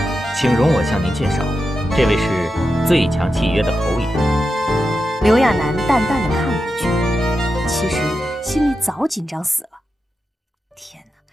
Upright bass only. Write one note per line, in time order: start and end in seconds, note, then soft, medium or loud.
0.00 0.11 G1 loud
0.42 1.19 D2 medium
1.23 1.82 G1 loud
1.83 1.89 F#1 soft
1.90 1.95 G1 medium
1.96 2.02 G#1 medium
2.02 2.25 A1 loud
2.56 3.31 E1 loud
3.35 4.10 A1 loud
4.15 4.37 D2 loud
4.68 4.90 A1 loud
5.21 5.44 D2 loud
5.48 6.08 A1 loud
6.08 6.14 C2 soft
6.15 6.21 C#2 medium
6.22 6.27 D2 medium
6.28 6.51 D#2 loud
6.82 7.60 A#1 loud
7.64 7.87 D#2 medium
7.91 8.14 D2 medium
8.46 8.69 G1 medium